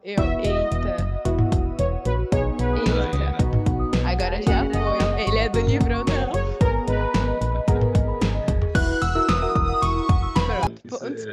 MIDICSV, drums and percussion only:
0, 0, Header, 1, 2, 480
1, 0, Start_track
1, 0, Tempo, 535714
1, 161, Time_signature, 4, 2, 24, 8
1, 9560, End_track
2, 0, Start_track
2, 0, Title_t, "Drums"
2, 161, Note_on_c, 9, 36, 112
2, 161, Note_on_c, 9, 42, 72
2, 250, Note_off_c, 9, 36, 0
2, 251, Note_off_c, 9, 42, 0
2, 401, Note_on_c, 9, 42, 66
2, 490, Note_off_c, 9, 42, 0
2, 643, Note_on_c, 9, 42, 65
2, 732, Note_off_c, 9, 42, 0
2, 882, Note_on_c, 9, 42, 57
2, 972, Note_off_c, 9, 42, 0
2, 1123, Note_on_c, 9, 42, 85
2, 1212, Note_off_c, 9, 42, 0
2, 1241, Note_on_c, 9, 47, 93
2, 1331, Note_off_c, 9, 47, 0
2, 1362, Note_on_c, 9, 36, 87
2, 1363, Note_on_c, 9, 42, 64
2, 1452, Note_off_c, 9, 36, 0
2, 1452, Note_off_c, 9, 42, 0
2, 1601, Note_on_c, 9, 42, 75
2, 1690, Note_off_c, 9, 42, 0
2, 1840, Note_on_c, 9, 42, 67
2, 1930, Note_off_c, 9, 42, 0
2, 2081, Note_on_c, 9, 36, 107
2, 2081, Note_on_c, 9, 42, 75
2, 2170, Note_off_c, 9, 36, 0
2, 2171, Note_off_c, 9, 42, 0
2, 2320, Note_on_c, 9, 42, 63
2, 2410, Note_off_c, 9, 42, 0
2, 2559, Note_on_c, 9, 38, 101
2, 2562, Note_on_c, 9, 42, 69
2, 2649, Note_off_c, 9, 38, 0
2, 2652, Note_off_c, 9, 42, 0
2, 2802, Note_on_c, 9, 42, 55
2, 2892, Note_off_c, 9, 42, 0
2, 3039, Note_on_c, 9, 36, 85
2, 3042, Note_on_c, 9, 42, 89
2, 3128, Note_off_c, 9, 36, 0
2, 3132, Note_off_c, 9, 42, 0
2, 3161, Note_on_c, 9, 47, 94
2, 3251, Note_off_c, 9, 47, 0
2, 3283, Note_on_c, 9, 36, 89
2, 3283, Note_on_c, 9, 42, 66
2, 3372, Note_off_c, 9, 36, 0
2, 3372, Note_off_c, 9, 42, 0
2, 3521, Note_on_c, 9, 42, 72
2, 3524, Note_on_c, 9, 38, 111
2, 3610, Note_off_c, 9, 42, 0
2, 3613, Note_off_c, 9, 38, 0
2, 3761, Note_on_c, 9, 42, 67
2, 3850, Note_off_c, 9, 42, 0
2, 4001, Note_on_c, 9, 36, 107
2, 4001, Note_on_c, 9, 42, 75
2, 4091, Note_off_c, 9, 36, 0
2, 4091, Note_off_c, 9, 42, 0
2, 4241, Note_on_c, 9, 42, 66
2, 4331, Note_off_c, 9, 42, 0
2, 4480, Note_on_c, 9, 38, 100
2, 4483, Note_on_c, 9, 42, 67
2, 4570, Note_off_c, 9, 38, 0
2, 4572, Note_off_c, 9, 42, 0
2, 4723, Note_on_c, 9, 42, 56
2, 4812, Note_off_c, 9, 42, 0
2, 4963, Note_on_c, 9, 42, 88
2, 5053, Note_off_c, 9, 42, 0
2, 5082, Note_on_c, 9, 47, 92
2, 5172, Note_off_c, 9, 47, 0
2, 5202, Note_on_c, 9, 36, 87
2, 5202, Note_on_c, 9, 42, 64
2, 5292, Note_off_c, 9, 36, 0
2, 5292, Note_off_c, 9, 42, 0
2, 5440, Note_on_c, 9, 42, 74
2, 5443, Note_on_c, 9, 38, 112
2, 5530, Note_off_c, 9, 42, 0
2, 5532, Note_off_c, 9, 38, 0
2, 5681, Note_on_c, 9, 42, 68
2, 5770, Note_off_c, 9, 42, 0
2, 5921, Note_on_c, 9, 36, 110
2, 5921, Note_on_c, 9, 42, 75
2, 6010, Note_off_c, 9, 36, 0
2, 6010, Note_off_c, 9, 42, 0
2, 6160, Note_on_c, 9, 42, 64
2, 6250, Note_off_c, 9, 42, 0
2, 6400, Note_on_c, 9, 38, 102
2, 6403, Note_on_c, 9, 42, 64
2, 6490, Note_off_c, 9, 38, 0
2, 6492, Note_off_c, 9, 42, 0
2, 6644, Note_on_c, 9, 42, 58
2, 6733, Note_off_c, 9, 42, 0
2, 6879, Note_on_c, 9, 36, 85
2, 6883, Note_on_c, 9, 42, 85
2, 6969, Note_off_c, 9, 36, 0
2, 6973, Note_off_c, 9, 42, 0
2, 7002, Note_on_c, 9, 47, 92
2, 7091, Note_off_c, 9, 47, 0
2, 7123, Note_on_c, 9, 36, 91
2, 7123, Note_on_c, 9, 42, 65
2, 7212, Note_off_c, 9, 36, 0
2, 7213, Note_off_c, 9, 42, 0
2, 7361, Note_on_c, 9, 42, 75
2, 7364, Note_on_c, 9, 38, 109
2, 7451, Note_off_c, 9, 42, 0
2, 7454, Note_off_c, 9, 38, 0
2, 7600, Note_on_c, 9, 36, 79
2, 7601, Note_on_c, 9, 42, 69
2, 7604, Note_on_c, 9, 45, 92
2, 7689, Note_off_c, 9, 36, 0
2, 7690, Note_off_c, 9, 42, 0
2, 7693, Note_off_c, 9, 45, 0
2, 7721, Note_on_c, 9, 45, 94
2, 7811, Note_off_c, 9, 45, 0
2, 7841, Note_on_c, 9, 36, 112
2, 7842, Note_on_c, 9, 42, 77
2, 7842, Note_on_c, 9, 49, 90
2, 7931, Note_off_c, 9, 36, 0
2, 7931, Note_off_c, 9, 42, 0
2, 7931, Note_off_c, 9, 49, 0
2, 8080, Note_on_c, 9, 42, 68
2, 8170, Note_off_c, 9, 42, 0
2, 8321, Note_on_c, 9, 38, 107
2, 8323, Note_on_c, 9, 42, 69
2, 8411, Note_off_c, 9, 38, 0
2, 8413, Note_off_c, 9, 42, 0
2, 8562, Note_on_c, 9, 36, 86
2, 8563, Note_on_c, 9, 42, 58
2, 8651, Note_off_c, 9, 36, 0
2, 8653, Note_off_c, 9, 42, 0
2, 8804, Note_on_c, 9, 42, 87
2, 8894, Note_off_c, 9, 42, 0
2, 9042, Note_on_c, 9, 45, 93
2, 9043, Note_on_c, 9, 36, 91
2, 9044, Note_on_c, 9, 42, 68
2, 9132, Note_off_c, 9, 45, 0
2, 9133, Note_off_c, 9, 36, 0
2, 9133, Note_off_c, 9, 42, 0
2, 9281, Note_on_c, 9, 42, 75
2, 9284, Note_on_c, 9, 38, 114
2, 9371, Note_off_c, 9, 42, 0
2, 9374, Note_off_c, 9, 38, 0
2, 9521, Note_on_c, 9, 42, 72
2, 9560, Note_off_c, 9, 42, 0
2, 9560, End_track
0, 0, End_of_file